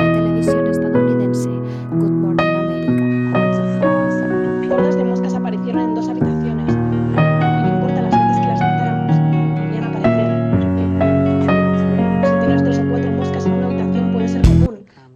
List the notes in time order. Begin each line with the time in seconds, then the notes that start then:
Already playing: E2 B2 D#5
0.00 E3
0.46 G#3 C#5
0.94 B2 B4
1.92 E3
2.39 D#5
2.88 B2
3.35 F#3 D#5
3.82 D#4 C#5
4.30 F#4
4.71 C#5
4.78 F#3 B4
5.74 D#4
6.21 D#2
6.68 A#2 D#3
6.92 A#3
7.16 D#3 C#4 D#5
7.41 F#4 F#5
7.64 F#3
7.88 C#4
8.12 A#2 A#3 G#5
8.37 C#4
8.61 D#3 F#5
8.84 A#3
9.08 D#3 C#4
9.33 F#4
9.57 F#3
9.82 C#4
10.04 A#2 A#3 E5
10.30 C#4
10.53 F#2
10.78 A#3
11.01 C#3 C#4 E5
11.26 F#4
11.48 F#3 D#5
11.74 C#4
11.98 A#3
12.23 C#4 C#5
12.47 F#2 C#3
12.73 A#3
12.98 C#4
13.22 F#4
13.45 F#3
13.70 C#4
13.95 A#3
14.20 C#4
14.44 E1 E3, kick, floor tom, crash